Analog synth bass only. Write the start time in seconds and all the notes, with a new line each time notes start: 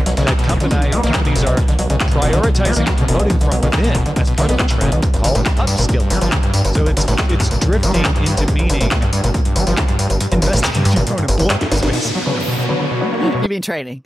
0.06 B1
0.17 B1
0.49 F#1
0.60 B1
0.92 B1
1.03 B1
1.36 F#1
1.47 B1
1.68 B1
1.79 B1
1.90 B1
2.22 F#1
2.33 B1
2.65 B1
2.76 B1
3.08 F#1
3.19 B1
3.41 B1
3.51 B1
3.63 B1
3.95 F#1
4.06 B1
4.38 B1
4.49 B1
4.81 F#1
4.92 B1
5.14 G1
5.24 G1
5.35 G1
5.67 G2
5.78 G1
6.10 G1
6.21 G1
6.54 G2
6.65 G1
6.86 G1
6.97 G1
7.08 G1
7.40 G2
7.51 G1
7.83 G1
7.94 G1
8.26 G2
8.37 G1
8.59 G1
8.70 G1
8.81 G1
9.13 G2
9.24 G1
9.56 G1
9.67 G1
9.99 G2
10.10 G1
10.32 G1
10.42 G1
10.53 G1
10.85 G2
10.96 G1
11.28 G1
11.39 G1
11.72 G1
11.83 G1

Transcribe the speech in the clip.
that company companies are prioritizing promoting from within as part of a trend called upskilling. So it's it's drifting into meaning investing in your own employees, basically, You mean training?